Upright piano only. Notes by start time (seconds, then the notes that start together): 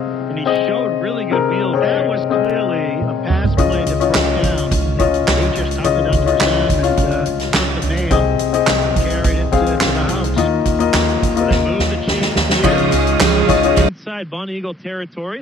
Already playing: C3 C4 G#4 D#5 F5
0.46 C4 G#4 D#5
1.31 C3 C4 G#4 A#4
1.73 C4 G#4 C#5
1.82 D#5
2.30 C4 G#4 D#5
3.57 C#3 C#4 F4 D#5
4.00 C#4 F4 D#5
4.99 C#4 F4 D#5
5.84 C#3 C#4 F4 D#5
6.26 C#4 F4 D#5
6.82 C#4 F4 F5
8.11 C3 C4 G#4 D#5
8.53 C4 G#4 D#5
9.52 C4 G#4 F5
10.36 D#3 A#3 F4 D#5
10.79 A#3 F4 D#5
11.36 A#3 F4 D#5
12.63 C#3 C#4 F4 D#5
13.48 C#4 F4 D#5
13.62 C#4 F4 D#5